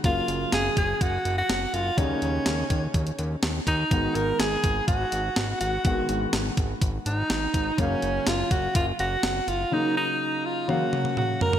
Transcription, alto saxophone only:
X:1
M:4/4
L:1/16
Q:1/4=124
K:G#dor
V:1 name="Alto saxophone"
E4 G2 G2 F3 F3 E2 | C12 z2 D2- | D2 A2 G4 F6 F2- | F4 z6 D6 |
C4 E2 F2 E2 F4 E2 | D2 D4 E2 F4 F2 A2 |]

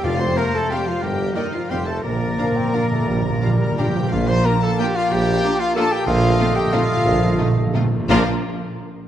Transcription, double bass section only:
X:1
M:3/4
L:1/8
Q:1/4=178
K:Bb
V:1 name="Double bass section" clef=bass
F,,2 z4 | G,,2 z2 F,,2 | B,,,2 z4 | B,,,2 z4 |
B,,,2 z4 | B,,,2 z4 | B,,,2 z4 | B,,,2 z4 |
B,,, z4 z |]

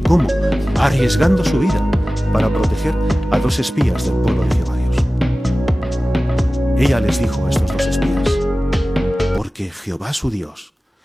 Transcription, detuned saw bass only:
X:1
M:4/4
L:1/16
Q:"Swing 16ths" 1/4=128
K:G#m
V:1 name="Detuned saw bass" clef=bass
G,,,12- G,,, z G,,,2 | G,,,12- G,,, z3 | B,,,12- B,,, z B,,,2 | B,,,12- B,,, C,,3 |
F,,,12- F,,, z F,,,2 |]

